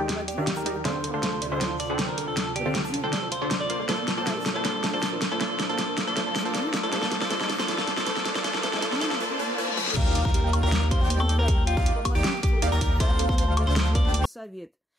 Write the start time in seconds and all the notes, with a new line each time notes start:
Already playing: D#2 G4
0.00 G4 G5
0.09 G5, snare, closed hi-hat
0.19 G5
0.28 G4 D5, closed hi-hat
0.38 D#3 D#4 G4 A#4 D5 F5
0.47 G4, snare, closed hi-hat
0.57 A#4 G5
0.66 D#3 D#4 G4 D5 G5 A#5, closed hi-hat
0.76 G5
0.85 D2 C3 D3 D4 F4 A4 C5 D5 F5, snare, closed hi-hat
0.95 C5
1.04 A4, closed hi-hat
1.14 D3 D4 A4 C5 F5 A5
1.23 A5, snare, closed hi-hat
1.33 A5
1.42 D5, closed hi-hat
1.52 D3 D4 A4 C5 F5
1.61 A4, snare, closed hi-hat
1.71 A5
1.80 D5 A5, closed hi-hat
1.90 D3 D4 A4 C5 G5 A5
1.99 D5, snare, closed hi-hat
2.09 A#4 C5
2.18 A4, closed hi-hat
2.28 A4 A5
2.37 A5, snare, closed hi-hat
2.47 A5
2.56 G4 D5, closed hi-hat
2.66 D3 D4 A4 C5 F5
2.75 A4, snare, closed hi-hat
2.85 A5
2.94 A5, closed hi-hat
3.04 D3 D4 A4 C5 G5 A5
3.13 D5, snare, closed hi-hat
3.23 C5
3.32 C5 F5, closed hi-hat
3.42 D3 D4 A4 C5 D5 A5
3.51 A5, snare, closed hi-hat
3.61 D5
3.70 A#2 A#3 D4 F4 A4 C5 D5 F5 C6, closed hi-hat
3.80 A4
3.89 A#3 F4 A4 C5 D5 A5, snare, closed hi-hat, riser
3.99 A5
4.08 A5, snare, closed hi-hat
4.17 A#3 F4 A4 C5 D5 A5
4.27 D6, snare, closed hi-hat
4.37 A#4
4.46 A4, snare, closed hi-hat
4.55 A#3 F4 A4 C5 D5 A5
4.65 A#3 F4 A4 C5 D5 A5, snare, closed hi-hat
4.75 A5
4.84 A5, snare, closed hi-hat
4.93 A#3 F4 A4 C5 D5 A5
5.03 D6, snare, closed hi-hat
5.12 A#4
5.22 A4, snare, closed hi-hat
5.31 A#3 F4 A4 C5 D5 A5
5.41 A#3 F4 A4 C5 D5 A5, snare, closed hi-hat
5.51 A5
5.60 A5, snare, closed hi-hat
5.69 A#3 F4 A4 C5 D5 A5
5.79 D6, snare, closed hi-hat
5.89 A#4
5.98 A4, snare, closed hi-hat
6.07 A#3 F4 A4 C5 D5 A5
6.16 A#3 F4 A4 C5 D5 A5, snare, closed hi-hat
6.27 A5
6.36 snare, closed hi-hat
6.45 A#3 F4 A4 C5 D5 A5
6.55 D6, snare, closed hi-hat
6.65 A#4
6.74 A4, snare, closed hi-hat
6.83 A#3 F4 A4 C5 D5 A5
6.92 C3 A#3 D#4 F4 A4 C5 D5 A5, snare, closed hi-hat
7.02 A5, snare
7.11 A5, snare, closed hi-hat
7.21 A#3 F4 A4 C5 D5 A5, snare
7.30 A#3 F4 A4 C5 D5 A5, snare, closed hi-hat
7.40 A5, snare
7.50 A5, snare, closed hi-hat
7.59 A#3 F4 A4 C5 D5 A5, snare
7.68 A#3 F4 A4 C5 D5 A5, snare, closed hi-hat
7.78 A5, snare
7.87 A5, snare, closed hi-hat
7.97 A#3 F4 A4 C5 D5 A5, snare
8.06 A#3 F4 A4 C5 D5 A5, snare, closed hi-hat
8.16 A5, snare
8.25 A5, snare, closed hi-hat
8.35 A#3 F4 A4 C5 D5 A5, snare
8.44 A#3 F4 A4 C5 D5 A5, snare, closed hi-hat
8.54 A5, snare
8.63 A#3 F4 A4 C5 D5 A5, snare, closed hi-hat
8.73 A5, snare
8.82 A#3 F4 A4 C5 D5 A5, snare, closed hi-hat
8.92 A5, snare
9.01 A#3 F4 A4 C5 D5 A5, snare, closed hi-hat
9.11 A5, snare
9.20 A#3 F4 C5 D5 A5, reverse cymbal
9.39 A#3 F4 C5 D5 A5
9.58 A#3 F4 C5 D5 A5
9.68 high tom
9.77 A#3 F4 C5 D5 A5, mid tom
9.87 snare
9.96 D#2 D#3 D#4 G4 A#4 D5 F5 G5, kick, closed hi-hat, crash, ride, impact
10.06 G5
10.15 D6, closed hi-hat
10.25 D#2 D#3 D#4 G4 A#4 D5 F5, kick
10.34 G4, closed hi-hat
10.44 G5
10.53 G5, closed hi-hat, high woodblock
10.63 D#2 D#3 D#4 G4 A#4 D5 F5 G5
10.72 D6, snare, closed hi-hat
10.82 A#4
10.91 G4 C5, kick, closed hi-hat
11.01 D#2 D#3 D#4 G4 D5 G5
11.10 G5, closed hi-hat
11.20 A4 G5, high woodblock
11.29 D6, closed hi-hat
11.39 A#4
11.48 G4, kick, closed hi-hat, ride
11.58 G5
11.67 F4 G5, closed hi-hat
11.77 D#2 D#3 D#4 G4 D5 F5, kick
11.86 D6, closed hi-hat
11.96 A#4
12.05 G4, kick, closed hi-hat, high woodblock
12.15 D#2 D#3 D#4 G4 D5 G5
12.24 G5, snare, closed hi-hat
12.34 G5
12.43 G4 D6, kick, closed hi-hat
12.53 A#4
12.62 D#2 D#3 D#4 G4 D5 F5, closed hi-hat
12.72 D#2 D#3 D#4 G4 A#4 D5 G5 A#5
12.81 D#2 D#3 D#4 G4 D5 A#5, kick, closed hi-hat
12.91 G5
13.00 D2 D3 D4 A4 C5 F5 D6, kick, closed hi-hat, ride
13.10 C5
13.19 A4, closed hi-hat
13.29 D2 D3 D4 A4 C5 F5 A5, kick
13.38 A5, closed hi-hat
13.48 A5
13.57 D6, closed hi-hat, high woodblock
13.67 D2 D3 D4 A4 C5 F5
13.76 A4, snare, closed hi-hat
13.86 A5
13.95 D5, kick, closed hi-hat
14.05 D2 D3 D4 A4 C5 G5 A5
14.14 D6, closed hi-hat